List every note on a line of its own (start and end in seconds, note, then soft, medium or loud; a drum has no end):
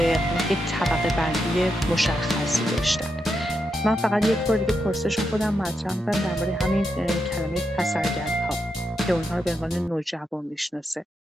0.00 0.15 D3 medium
0.00 0.14 G3 medium
0.00 0.35 G3 medium
0.00 0.13 B3 medium
0.00 0.14 B3 medium
0.00 0.13 D4 medium
0.00 0.14 D4 medium
0.00 0.11 B4 loud
0.00 0.35 F5 loud
0.13 0.34 G1 medium
0.13 0.37 D3 medium
0.13 0.38 G3 medium
0.13 0.37 B3 medium
0.13 0.39 B3 medium
0.13 0.39 D4 medium
0.13 0.37 D4 medium
0.13 0.38 B4 medium
0.13 kick medium
0.17 0.64 G2 medium
0.36 0.76 A1 medium
0.36 0.85 D3 medium
0.36 0.84 G3 medium
0.36 0.63 G3 medium
0.36 0.85 B3 medium
0.36 0.85 D4 medium
0.36 0.85 B4 medium
0.36 0.79 G5 loud
0.36 snare loud
0.36 open hi-hat medium
0.40 0.62 B3 medium
0.40 0.61 D4 medium
0.62 0.86 G3 medium
0.62 0.85 B3 medium
0.62 0.85 D4 medium
0.80 1.33 A#2 medium
0.80 0.87 D5 medium
0.84 1.05 A#1 loud
0.84 1.31 A#2 medium
0.84 1.33 F3 medium
0.84 1.11 F3 medium
0.84 1.09 A#3 medium
0.84 1.08 D4 medium
0.84 1.07 F4 medium
0.84 1.06 A#4 medium
0.84 2.24 F5 medium
0.84 kick loud
0.84 open hi-hat medium
0.88 1.10 G#3 loud
0.88 1.08 D4 loud
1.07 1.29 A#1 medium
1.07 1.32 G#3 medium
1.07 1.30 A#3 medium
1.07 1.31 D4 medium
1.07 1.34 D4 medium
1.07 1.32 F4 medium
1.07 1.33 A#4 medium
1.07 kick medium
1.12 1.32 F3 medium
1.31 1.53 A#1 medium
1.31 1.79 A#2 medium
1.31 1.58 F3 medium
1.31 1.57 G#3 medium
1.31 1.58 A#3 medium
1.31 1.57 D4 medium
1.31 1.56 D4 medium
1.31 1.56 F4 medium
1.31 1.54 A#4 medium
1.31 snare loud
1.31 open hi-hat medium
1.56 1.77 A#1 medium
1.56 1.80 G#3 medium
1.56 1.80 A#3 medium
1.56 1.81 D4 medium
1.56 1.80 D4 medium
1.56 1.81 F4 medium
1.56 1.82 A#4 medium
1.60 1.80 F3 medium
1.79 2.01 G#2 medium
1.79 2.28 A#2 medium
1.79 2.05 A#2 medium
1.79 2.29 F3 medium
1.79 2.04 F3 medium
1.79 2.04 G#3 medium
1.79 2.05 A#3 loud
1.79 2.04 D4 medium
1.79 2.02 D4 medium
1.79 2.03 F4 loud
1.79 2.02 A#4 loud
1.79 kick loud
1.79 open hi-hat medium
2.03 2.25 A#1 medium
2.03 2.27 A#2 medium
2.03 2.29 F3 medium
2.03 2.29 G#3 medium
2.03 2.26 A#3 medium
2.03 2.30 D4 medium
2.03 2.27 D4 medium
2.03 2.29 F4 medium
2.03 2.29 A#4 medium
2.03 2.50 D5 loud
2.03 kick medium
2.28 2.48 D2 medium
2.28 2.75 A#2 medium
2.28 2.53 F3 medium
2.28 2.53 G#3 medium
2.28 2.75 A#3 medium
2.28 2.75 D4 medium
2.28 2.76 F4 medium
2.28 2.77 A#4 medium
2.28 snare loud
2.28 open hi-hat medium
2.32 2.52 D4 medium
2.53 2.72 A#2 medium
2.53 2.77 F3 medium
2.53 2.76 G#3 medium
2.53 2.76 D4 medium
2.53 snare medium
2.67 snare medium
2.77 2.96 D#2 medium
2.77 3.27 D#5 medium
2.77 kick medium
2.77 closed hi-hat medium
3.02 3.20 D#2 medium
3.02 closed hi-hat medium
3.25 3.44 D#2 medium
3.25 3.75 F5 medium
3.25 snare medium
3.25 closed hi-hat medium
3.49 3.68 D#2 medium
3.49 closed hi-hat medium
3.73 3.92 D#2 medium
3.73 4.22 G5 medium
3.73 closed hi-hat medium
3.97 4.15 A#2 medium
3.97 closed hi-hat medium
4.21 4.39 D#2 medium
4.21 4.34 D#5 medium
4.21 snare medium
4.21 closed hi-hat medium
4.33 4.67 C5 medium
4.46 4.64 C2 medium
4.46 closed hi-hat medium
4.68 4.88 D#2 medium
4.68 5.36 A#4 medium
4.68 kick medium
4.68 closed hi-hat medium
4.93 5.12 D#2 medium
4.93 closed hi-hat medium
5.17 5.36 D#2 medium
5.17 snare medium
5.17 closed hi-hat medium
5.41 5.60 D#2 medium
5.41 closed hi-hat medium
5.65 5.84 D#2 medium
5.65 closed hi-hat medium
5.89 6.08 A#2 medium
5.89 closed hi-hat medium
6.13 6.31 D#2 medium
6.13 6.62 D#5 medium
6.13 snare medium
6.13 closed hi-hat medium
6.37 6.55 C2 medium
6.37 closed hi-hat medium
6.61 6.79 C#2 medium
6.61 7.09 C#5 medium
6.61 kick medium
6.61 closed hi-hat medium
6.84 7.03 C#2 medium
6.84 closed hi-hat medium
7.08 7.26 C#2 medium
7.08 7.56 C5 medium
7.08 snare medium
7.08 closed hi-hat medium
7.32 7.50 C#2 medium
7.32 closed hi-hat medium
7.56 7.74 C#2 medium
7.56 7.80 C#5 medium
7.56 closed hi-hat medium
7.79 7.98 G#2 medium
7.79 8.25 F5 loud
7.79 closed hi-hat medium
8.03 8.22 C2 medium
8.03 snare medium
8.03 closed hi-hat medium
8.26 8.46 A#1 medium
8.26 9.18 F5 medium
8.26 closed hi-hat medium
8.50 8.69 A#1 medium
8.50 closed hi-hat medium
8.75 8.94 A#1 medium
8.75 closed hi-hat medium
8.98 9.18 A#1 medium
8.98 snare medium
8.98 closed hi-hat medium
9.23 9.42 A#1 medium
9.23 closed hi-hat medium
9.47 9.65 A#1 medium
9.47 closed hi-hat medium
9.71 9.88 F2 medium
9.71 closed hi-hat medium